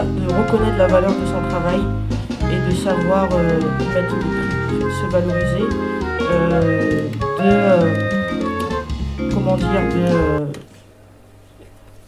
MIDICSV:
0, 0, Header, 1, 7, 480
1, 0, Start_track
1, 0, Key_signature, -4, "minor"
1, 0, Tempo, 300451
1, 1909, Time_signature, 4, 2, 24, 8
1, 16589, End_track
2, 0, Start_track
2, 0, Title_t, "Muted trumpet"
2, 0, Program_c, 0, 59
2, 484, Note_on_c, 0, 65, 86
2, 881, Note_off_c, 0, 65, 0
2, 911, Note_on_c, 0, 67, 76
2, 965, Note_on_c, 0, 68, 87
2, 989, Note_off_c, 0, 67, 0
2, 1257, Note_off_c, 0, 68, 0
2, 1274, Note_on_c, 0, 68, 92
2, 1429, Note_off_c, 0, 68, 0
2, 1461, Note_on_c, 0, 67, 84
2, 1589, Note_off_c, 0, 67, 0
2, 1755, Note_on_c, 0, 65, 84
2, 3301, Note_off_c, 0, 65, 0
2, 3860, Note_on_c, 0, 68, 84
2, 4294, Note_off_c, 0, 68, 0
2, 4660, Note_on_c, 0, 72, 77
2, 5085, Note_off_c, 0, 72, 0
2, 5131, Note_on_c, 0, 70, 78
2, 5204, Note_off_c, 0, 70, 0
2, 5303, Note_on_c, 0, 68, 82
2, 5785, Note_on_c, 0, 67, 84
2, 5809, Note_off_c, 0, 68, 0
2, 6069, Note_off_c, 0, 67, 0
2, 6077, Note_on_c, 0, 70, 91
2, 6567, Note_on_c, 0, 72, 78
2, 6591, Note_off_c, 0, 70, 0
2, 6736, Note_on_c, 0, 70, 89
2, 6760, Note_off_c, 0, 72, 0
2, 7505, Note_off_c, 0, 70, 0
2, 7685, Note_on_c, 0, 72, 97
2, 8126, Note_off_c, 0, 72, 0
2, 8468, Note_on_c, 0, 75, 97
2, 8908, Note_off_c, 0, 75, 0
2, 8958, Note_on_c, 0, 73, 85
2, 9126, Note_on_c, 0, 72, 85
2, 9150, Note_off_c, 0, 73, 0
2, 9612, Note_on_c, 0, 70, 96
2, 9636, Note_off_c, 0, 72, 0
2, 9903, Note_off_c, 0, 70, 0
2, 9915, Note_on_c, 0, 73, 102
2, 10381, Note_on_c, 0, 77, 91
2, 10405, Note_off_c, 0, 73, 0
2, 10532, Note_off_c, 0, 77, 0
2, 10542, Note_on_c, 0, 75, 92
2, 11272, Note_off_c, 0, 75, 0
2, 11517, Note_on_c, 0, 73, 100
2, 11801, Note_on_c, 0, 77, 109
2, 11825, Note_off_c, 0, 73, 0
2, 12465, Note_off_c, 0, 77, 0
2, 12478, Note_on_c, 0, 75, 94
2, 13443, Note_on_c, 0, 73, 104
2, 13467, Note_off_c, 0, 75, 0
2, 13915, Note_off_c, 0, 73, 0
2, 13928, Note_on_c, 0, 72, 87
2, 14058, Note_off_c, 0, 72, 0
2, 15351, Note_on_c, 0, 68, 107
2, 16072, Note_off_c, 0, 68, 0
2, 16139, Note_on_c, 0, 72, 96
2, 16577, Note_off_c, 0, 72, 0
2, 16589, End_track
3, 0, Start_track
3, 0, Title_t, "Alto saxophone"
3, 0, Program_c, 1, 65
3, 433, Note_on_c, 1, 60, 72
3, 854, Note_off_c, 1, 60, 0
3, 879, Note_on_c, 1, 63, 55
3, 934, Note_on_c, 1, 65, 87
3, 958, Note_off_c, 1, 63, 0
3, 1224, Note_off_c, 1, 65, 0
3, 1234, Note_on_c, 1, 65, 72
3, 1408, Note_off_c, 1, 65, 0
3, 1416, Note_on_c, 1, 63, 74
3, 1554, Note_off_c, 1, 63, 0
3, 1733, Note_on_c, 1, 60, 73
3, 3289, Note_off_c, 1, 60, 0
3, 3830, Note_on_c, 1, 63, 61
3, 4278, Note_off_c, 1, 63, 0
3, 4618, Note_on_c, 1, 68, 69
3, 5062, Note_off_c, 1, 68, 0
3, 5110, Note_on_c, 1, 67, 63
3, 5187, Note_off_c, 1, 67, 0
3, 5273, Note_on_c, 1, 63, 60
3, 5768, Note_on_c, 1, 64, 67
3, 5792, Note_off_c, 1, 63, 0
3, 6043, Note_off_c, 1, 64, 0
3, 6052, Note_on_c, 1, 67, 80
3, 6548, Note_on_c, 1, 68, 77
3, 6572, Note_off_c, 1, 67, 0
3, 6741, Note_on_c, 1, 67, 80
3, 6765, Note_off_c, 1, 68, 0
3, 7507, Note_off_c, 1, 67, 0
3, 7677, Note_on_c, 1, 68, 76
3, 8122, Note_off_c, 1, 68, 0
3, 8440, Note_on_c, 1, 72, 84
3, 8893, Note_off_c, 1, 72, 0
3, 8937, Note_on_c, 1, 70, 71
3, 9116, Note_on_c, 1, 68, 78
3, 9140, Note_off_c, 1, 70, 0
3, 9608, Note_on_c, 1, 66, 79
3, 9632, Note_off_c, 1, 68, 0
3, 9869, Note_off_c, 1, 66, 0
3, 9878, Note_on_c, 1, 70, 89
3, 10375, Note_on_c, 1, 73, 73
3, 10399, Note_off_c, 1, 70, 0
3, 10549, Note_off_c, 1, 73, 0
3, 10559, Note_on_c, 1, 72, 81
3, 11280, Note_off_c, 1, 72, 0
3, 11528, Note_on_c, 1, 68, 78
3, 11820, Note_on_c, 1, 73, 89
3, 11844, Note_off_c, 1, 68, 0
3, 12466, Note_off_c, 1, 73, 0
3, 12475, Note_on_c, 1, 72, 80
3, 13422, Note_on_c, 1, 69, 77
3, 13446, Note_off_c, 1, 72, 0
3, 13891, Note_off_c, 1, 69, 0
3, 13901, Note_on_c, 1, 69, 66
3, 14037, Note_off_c, 1, 69, 0
3, 15369, Note_on_c, 1, 65, 82
3, 16082, Note_off_c, 1, 65, 0
3, 16148, Note_on_c, 1, 68, 85
3, 16582, Note_off_c, 1, 68, 0
3, 16589, End_track
4, 0, Start_track
4, 0, Title_t, "Vibraphone"
4, 0, Program_c, 2, 11
4, 0, Note_on_c, 2, 56, 58
4, 0, Note_on_c, 2, 60, 52
4, 0, Note_on_c, 2, 63, 56
4, 0, Note_on_c, 2, 67, 67
4, 252, Note_off_c, 2, 60, 0
4, 254, Note_off_c, 2, 56, 0
4, 256, Note_off_c, 2, 63, 0
4, 261, Note_off_c, 2, 67, 0
4, 1715, Note_on_c, 2, 56, 74
4, 1718, Note_on_c, 2, 60, 73
4, 1726, Note_on_c, 2, 63, 64
4, 1727, Note_on_c, 2, 67, 78
4, 2347, Note_off_c, 2, 56, 0
4, 2349, Note_off_c, 2, 60, 0
4, 2352, Note_off_c, 2, 63, 0
4, 2353, Note_off_c, 2, 67, 0
4, 2683, Note_on_c, 2, 56, 67
4, 2687, Note_on_c, 2, 60, 59
4, 2695, Note_on_c, 2, 63, 63
4, 2700, Note_on_c, 2, 67, 75
4, 2849, Note_off_c, 2, 56, 0
4, 2851, Note_off_c, 2, 60, 0
4, 2855, Note_off_c, 2, 63, 0
4, 2857, Note_off_c, 2, 67, 0
4, 4306, Note_on_c, 2, 58, 55
4, 4307, Note_on_c, 2, 56, 57
4, 4314, Note_on_c, 2, 60, 53
4, 4319, Note_on_c, 2, 63, 53
4, 4322, Note_on_c, 2, 67, 65
4, 5030, Note_off_c, 2, 58, 0
4, 5031, Note_off_c, 2, 56, 0
4, 5034, Note_off_c, 2, 60, 0
4, 5037, Note_off_c, 2, 63, 0
4, 5038, Note_off_c, 2, 67, 0
4, 5570, Note_on_c, 2, 55, 72
4, 5578, Note_on_c, 2, 58, 64
4, 5582, Note_on_c, 2, 60, 60
4, 5586, Note_on_c, 2, 64, 66
4, 5590, Note_on_c, 2, 70, 83
4, 5734, Note_off_c, 2, 55, 0
4, 5738, Note_off_c, 2, 58, 0
4, 5740, Note_off_c, 2, 60, 0
4, 5742, Note_off_c, 2, 64, 0
4, 5744, Note_off_c, 2, 70, 0
4, 6520, Note_on_c, 2, 55, 64
4, 6530, Note_on_c, 2, 58, 58
4, 6534, Note_on_c, 2, 60, 57
4, 6535, Note_on_c, 2, 64, 58
4, 6540, Note_on_c, 2, 67, 71
4, 7151, Note_off_c, 2, 55, 0
4, 7156, Note_off_c, 2, 58, 0
4, 7158, Note_off_c, 2, 60, 0
4, 7159, Note_off_c, 2, 64, 0
4, 7161, Note_off_c, 2, 67, 0
4, 7480, Note_on_c, 2, 56, 85
4, 7487, Note_on_c, 2, 60, 80
4, 7489, Note_on_c, 2, 63, 80
4, 7493, Note_on_c, 2, 68, 87
4, 7497, Note_on_c, 2, 65, 76
4, 7649, Note_off_c, 2, 56, 0
4, 7652, Note_off_c, 2, 60, 0
4, 7654, Note_off_c, 2, 63, 0
4, 7656, Note_off_c, 2, 68, 0
4, 7657, Note_off_c, 2, 65, 0
4, 8911, Note_on_c, 2, 56, 74
4, 8923, Note_on_c, 2, 60, 71
4, 8923, Note_on_c, 2, 63, 62
4, 8926, Note_on_c, 2, 65, 64
4, 8935, Note_on_c, 2, 67, 78
4, 9546, Note_off_c, 2, 56, 0
4, 9552, Note_off_c, 2, 60, 0
4, 9552, Note_off_c, 2, 63, 0
4, 9554, Note_off_c, 2, 65, 0
4, 9558, Note_off_c, 2, 67, 0
4, 10062, Note_on_c, 2, 56, 64
4, 10063, Note_on_c, 2, 61, 57
4, 10068, Note_on_c, 2, 66, 63
4, 10069, Note_on_c, 2, 65, 57
4, 10077, Note_on_c, 2, 70, 72
4, 10337, Note_off_c, 2, 56, 0
4, 10338, Note_off_c, 2, 61, 0
4, 10340, Note_off_c, 2, 66, 0
4, 10341, Note_off_c, 2, 65, 0
4, 10345, Note_off_c, 2, 70, 0
4, 10831, Note_on_c, 2, 60, 56
4, 10832, Note_on_c, 2, 56, 57
4, 10835, Note_on_c, 2, 63, 52
4, 10844, Note_on_c, 2, 66, 57
4, 10845, Note_on_c, 2, 69, 63
4, 11004, Note_off_c, 2, 56, 0
4, 11004, Note_off_c, 2, 60, 0
4, 11006, Note_off_c, 2, 63, 0
4, 11010, Note_off_c, 2, 66, 0
4, 11011, Note_off_c, 2, 69, 0
4, 11975, Note_on_c, 2, 56, 58
4, 11975, Note_on_c, 2, 61, 49
4, 11980, Note_on_c, 2, 63, 51
4, 11985, Note_on_c, 2, 65, 50
4, 11996, Note_on_c, 2, 73, 57
4, 12702, Note_off_c, 2, 56, 0
4, 12702, Note_off_c, 2, 61, 0
4, 12705, Note_off_c, 2, 63, 0
4, 12707, Note_off_c, 2, 65, 0
4, 12712, Note_off_c, 2, 73, 0
4, 13240, Note_on_c, 2, 57, 83
4, 13241, Note_on_c, 2, 61, 75
4, 13243, Note_on_c, 2, 63, 73
4, 13249, Note_on_c, 2, 72, 89
4, 13250, Note_on_c, 2, 65, 75
4, 13406, Note_off_c, 2, 57, 0
4, 13407, Note_off_c, 2, 61, 0
4, 13408, Note_off_c, 2, 63, 0
4, 13411, Note_off_c, 2, 72, 0
4, 13412, Note_off_c, 2, 65, 0
4, 14667, Note_on_c, 2, 57, 76
4, 14672, Note_on_c, 2, 63, 63
4, 14676, Note_on_c, 2, 61, 66
4, 14677, Note_on_c, 2, 65, 67
4, 14684, Note_on_c, 2, 72, 78
4, 15299, Note_off_c, 2, 57, 0
4, 15302, Note_off_c, 2, 63, 0
4, 15304, Note_off_c, 2, 61, 0
4, 15305, Note_off_c, 2, 65, 0
4, 15308, Note_off_c, 2, 72, 0
4, 15641, Note_on_c, 2, 56, 83
4, 15651, Note_on_c, 2, 60, 74
4, 15651, Note_on_c, 2, 61, 71
4, 15656, Note_on_c, 2, 65, 79
4, 15662, Note_on_c, 2, 70, 90
4, 15804, Note_off_c, 2, 56, 0
4, 15809, Note_off_c, 2, 60, 0
4, 15809, Note_off_c, 2, 61, 0
4, 15812, Note_off_c, 2, 65, 0
4, 15815, Note_off_c, 2, 70, 0
4, 16589, End_track
5, 0, Start_track
5, 0, Title_t, "Upright bass"
5, 0, Program_c, 3, 32
5, 0, Note_on_c, 3, 29, 78
5, 704, Note_off_c, 3, 29, 0
5, 747, Note_on_c, 3, 28, 69
5, 914, Note_off_c, 3, 28, 0
5, 923, Note_on_c, 3, 32, 73
5, 1661, Note_off_c, 3, 32, 0
5, 1905, Note_on_c, 3, 29, 83
5, 2821, Note_off_c, 3, 29, 0
5, 2877, Note_on_c, 3, 32, 82
5, 3470, Note_off_c, 3, 32, 0
5, 3512, Note_on_c, 3, 36, 46
5, 3646, Note_off_c, 3, 36, 0
5, 3656, Note_on_c, 3, 33, 57
5, 3812, Note_off_c, 3, 33, 0
5, 3835, Note_on_c, 3, 36, 83
5, 4292, Note_off_c, 3, 36, 0
5, 4301, Note_on_c, 3, 41, 73
5, 4463, Note_off_c, 3, 41, 0
5, 4463, Note_on_c, 3, 39, 57
5, 4611, Note_off_c, 3, 39, 0
5, 4621, Note_on_c, 3, 36, 61
5, 4763, Note_off_c, 3, 36, 0
5, 4773, Note_on_c, 3, 39, 76
5, 5248, Note_off_c, 3, 39, 0
5, 5260, Note_on_c, 3, 37, 82
5, 5722, Note_off_c, 3, 37, 0
5, 5731, Note_on_c, 3, 36, 78
5, 6195, Note_off_c, 3, 36, 0
5, 6204, Note_on_c, 3, 34, 77
5, 6685, Note_off_c, 3, 34, 0
5, 6700, Note_on_c, 3, 31, 80
5, 7164, Note_off_c, 3, 31, 0
5, 7174, Note_on_c, 3, 28, 87
5, 7635, Note_off_c, 3, 28, 0
5, 7644, Note_on_c, 3, 29, 82
5, 8117, Note_off_c, 3, 29, 0
5, 8127, Note_on_c, 3, 32, 78
5, 8606, Note_off_c, 3, 32, 0
5, 8620, Note_on_c, 3, 36, 78
5, 8905, Note_off_c, 3, 36, 0
5, 9095, Note_on_c, 3, 41, 84
5, 9569, Note_off_c, 3, 41, 0
5, 9585, Note_on_c, 3, 39, 74
5, 10054, Note_off_c, 3, 39, 0
5, 10068, Note_on_c, 3, 37, 79
5, 10532, Note_off_c, 3, 37, 0
5, 10542, Note_on_c, 3, 44, 81
5, 11012, Note_off_c, 3, 44, 0
5, 11020, Note_on_c, 3, 45, 81
5, 11487, Note_off_c, 3, 45, 0
5, 11496, Note_on_c, 3, 49, 80
5, 11956, Note_off_c, 3, 49, 0
5, 11965, Note_on_c, 3, 46, 81
5, 12443, Note_off_c, 3, 46, 0
5, 12460, Note_on_c, 3, 44, 81
5, 12930, Note_off_c, 3, 44, 0
5, 12937, Note_on_c, 3, 43, 86
5, 13104, Note_off_c, 3, 43, 0
5, 13104, Note_on_c, 3, 41, 50
5, 13242, Note_off_c, 3, 41, 0
5, 13252, Note_on_c, 3, 37, 59
5, 13402, Note_off_c, 3, 37, 0
5, 13412, Note_on_c, 3, 41, 74
5, 13875, Note_off_c, 3, 41, 0
5, 13884, Note_on_c, 3, 39, 83
5, 14357, Note_off_c, 3, 39, 0
5, 14367, Note_on_c, 3, 37, 80
5, 14836, Note_off_c, 3, 37, 0
5, 14845, Note_on_c, 3, 36, 93
5, 15320, Note_off_c, 3, 36, 0
5, 15340, Note_on_c, 3, 34, 89
5, 15807, Note_off_c, 3, 34, 0
5, 15818, Note_on_c, 3, 32, 86
5, 16275, Note_off_c, 3, 32, 0
5, 16285, Note_on_c, 3, 39, 79
5, 16589, Note_off_c, 3, 39, 0
5, 16589, End_track
6, 0, Start_track
6, 0, Title_t, "Muted upright bass strokes"
6, 1714, Note_on_c, 9, 29, 37
6, 1874, Note_off_c, 9, 29, 0
6, 8924, Note_on_c, 9, 29, 39
6, 9084, Note_off_c, 9, 29, 0
6, 16589, End_track
7, 0, Start_track
7, 0, Title_t, "Drums"
7, 467, Note_on_c, 9, 44, 53
7, 467, Note_on_c, 9, 51, 61
7, 627, Note_off_c, 9, 44, 0
7, 627, Note_off_c, 9, 51, 0
7, 767, Note_on_c, 9, 51, 64
7, 926, Note_off_c, 9, 51, 0
7, 1423, Note_on_c, 9, 37, 57
7, 1423, Note_on_c, 9, 44, 53
7, 1423, Note_on_c, 9, 51, 65
7, 1582, Note_off_c, 9, 37, 0
7, 1582, Note_off_c, 9, 44, 0
7, 1582, Note_off_c, 9, 51, 0
7, 1732, Note_on_c, 9, 38, 71
7, 1732, Note_on_c, 9, 51, 64
7, 1892, Note_off_c, 9, 38, 0
7, 1892, Note_off_c, 9, 51, 0
7, 2395, Note_on_c, 9, 44, 43
7, 2395, Note_on_c, 9, 51, 59
7, 2555, Note_off_c, 9, 44, 0
7, 2555, Note_off_c, 9, 51, 0
7, 2697, Note_on_c, 9, 38, 34
7, 2697, Note_on_c, 9, 51, 43
7, 2857, Note_off_c, 9, 38, 0
7, 2857, Note_off_c, 9, 51, 0
7, 2880, Note_on_c, 9, 48, 39
7, 3039, Note_off_c, 9, 48, 0
7, 3360, Note_on_c, 9, 38, 68
7, 3360, Note_on_c, 9, 44, 48
7, 3520, Note_off_c, 9, 38, 0
7, 3520, Note_off_c, 9, 44, 0
7, 3666, Note_on_c, 9, 38, 66
7, 3826, Note_off_c, 9, 38, 0
7, 3837, Note_on_c, 9, 49, 72
7, 3840, Note_on_c, 9, 36, 68
7, 3997, Note_off_c, 9, 49, 0
7, 4000, Note_off_c, 9, 36, 0
7, 4325, Note_on_c, 9, 44, 47
7, 4325, Note_on_c, 9, 51, 55
7, 4485, Note_off_c, 9, 44, 0
7, 4485, Note_off_c, 9, 51, 0
7, 4630, Note_on_c, 9, 51, 46
7, 4789, Note_off_c, 9, 51, 0
7, 4808, Note_on_c, 9, 51, 51
7, 4968, Note_off_c, 9, 51, 0
7, 5283, Note_on_c, 9, 44, 58
7, 5283, Note_on_c, 9, 51, 67
7, 5443, Note_off_c, 9, 44, 0
7, 5443, Note_off_c, 9, 51, 0
7, 5578, Note_on_c, 9, 51, 44
7, 5738, Note_off_c, 9, 51, 0
7, 5767, Note_on_c, 9, 51, 68
7, 5926, Note_off_c, 9, 51, 0
7, 6063, Note_on_c, 9, 38, 80
7, 6063, Note_on_c, 9, 51, 60
7, 6223, Note_off_c, 9, 38, 0
7, 6223, Note_off_c, 9, 51, 0
7, 6244, Note_on_c, 9, 44, 51
7, 6404, Note_off_c, 9, 44, 0
7, 6549, Note_on_c, 9, 51, 46
7, 6708, Note_off_c, 9, 51, 0
7, 6724, Note_on_c, 9, 51, 61
7, 6883, Note_on_c, 9, 38, 27
7, 6884, Note_off_c, 9, 51, 0
7, 7043, Note_off_c, 9, 38, 0
7, 7045, Note_on_c, 9, 38, 38
7, 7198, Note_on_c, 9, 44, 55
7, 7198, Note_on_c, 9, 51, 67
7, 7205, Note_off_c, 9, 38, 0
7, 7358, Note_off_c, 9, 44, 0
7, 7358, Note_off_c, 9, 51, 0
7, 7494, Note_on_c, 9, 51, 45
7, 7654, Note_off_c, 9, 51, 0
7, 7679, Note_on_c, 9, 51, 57
7, 7838, Note_off_c, 9, 51, 0
7, 8154, Note_on_c, 9, 44, 48
7, 8154, Note_on_c, 9, 51, 66
7, 8314, Note_off_c, 9, 44, 0
7, 8314, Note_off_c, 9, 51, 0
7, 8462, Note_on_c, 9, 51, 44
7, 8622, Note_off_c, 9, 51, 0
7, 8636, Note_on_c, 9, 51, 55
7, 8796, Note_off_c, 9, 51, 0
7, 9121, Note_on_c, 9, 44, 61
7, 9121, Note_on_c, 9, 51, 64
7, 9281, Note_off_c, 9, 44, 0
7, 9281, Note_off_c, 9, 51, 0
7, 9602, Note_on_c, 9, 51, 59
7, 9761, Note_off_c, 9, 51, 0
7, 9903, Note_on_c, 9, 38, 73
7, 9903, Note_on_c, 9, 51, 64
7, 10062, Note_off_c, 9, 38, 0
7, 10062, Note_off_c, 9, 51, 0
7, 10087, Note_on_c, 9, 44, 47
7, 10246, Note_off_c, 9, 44, 0
7, 10391, Note_on_c, 9, 51, 48
7, 10551, Note_off_c, 9, 51, 0
7, 10568, Note_on_c, 9, 51, 57
7, 10728, Note_off_c, 9, 51, 0
7, 10861, Note_on_c, 9, 38, 51
7, 11021, Note_off_c, 9, 38, 0
7, 11035, Note_on_c, 9, 44, 55
7, 11035, Note_on_c, 9, 51, 68
7, 11195, Note_off_c, 9, 44, 0
7, 11195, Note_off_c, 9, 51, 0
7, 11522, Note_on_c, 9, 51, 61
7, 11682, Note_off_c, 9, 51, 0
7, 11993, Note_on_c, 9, 44, 56
7, 11993, Note_on_c, 9, 51, 59
7, 12152, Note_off_c, 9, 44, 0
7, 12152, Note_off_c, 9, 51, 0
7, 12156, Note_on_c, 9, 38, 30
7, 12291, Note_on_c, 9, 51, 50
7, 12311, Note_off_c, 9, 38, 0
7, 12311, Note_on_c, 9, 38, 45
7, 12450, Note_off_c, 9, 51, 0
7, 12470, Note_on_c, 9, 51, 60
7, 12471, Note_off_c, 9, 38, 0
7, 12630, Note_off_c, 9, 51, 0
7, 12950, Note_on_c, 9, 44, 56
7, 12950, Note_on_c, 9, 51, 64
7, 13110, Note_off_c, 9, 44, 0
7, 13110, Note_off_c, 9, 51, 0
7, 13250, Note_on_c, 9, 38, 35
7, 13410, Note_off_c, 9, 38, 0
7, 13435, Note_on_c, 9, 51, 60
7, 13594, Note_off_c, 9, 51, 0
7, 13730, Note_on_c, 9, 38, 57
7, 13890, Note_off_c, 9, 38, 0
7, 13906, Note_on_c, 9, 38, 36
7, 13906, Note_on_c, 9, 44, 49
7, 13906, Note_on_c, 9, 51, 65
7, 14066, Note_off_c, 9, 38, 0
7, 14066, Note_off_c, 9, 44, 0
7, 14066, Note_off_c, 9, 51, 0
7, 14207, Note_on_c, 9, 36, 58
7, 14210, Note_on_c, 9, 51, 74
7, 14367, Note_off_c, 9, 36, 0
7, 14370, Note_off_c, 9, 51, 0
7, 14869, Note_on_c, 9, 44, 51
7, 14869, Note_on_c, 9, 51, 69
7, 15029, Note_off_c, 9, 44, 0
7, 15029, Note_off_c, 9, 51, 0
7, 15166, Note_on_c, 9, 51, 48
7, 15326, Note_off_c, 9, 51, 0
7, 15345, Note_on_c, 9, 51, 73
7, 15505, Note_off_c, 9, 51, 0
7, 15825, Note_on_c, 9, 44, 55
7, 15825, Note_on_c, 9, 51, 59
7, 15984, Note_off_c, 9, 44, 0
7, 15984, Note_off_c, 9, 51, 0
7, 16122, Note_on_c, 9, 38, 82
7, 16122, Note_on_c, 9, 51, 64
7, 16281, Note_off_c, 9, 38, 0
7, 16281, Note_off_c, 9, 51, 0
7, 16589, End_track
0, 0, End_of_file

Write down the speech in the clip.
de reconnaître la valeur de son travail et de savoir y mettre le prix, se valoriser, de comment dire, de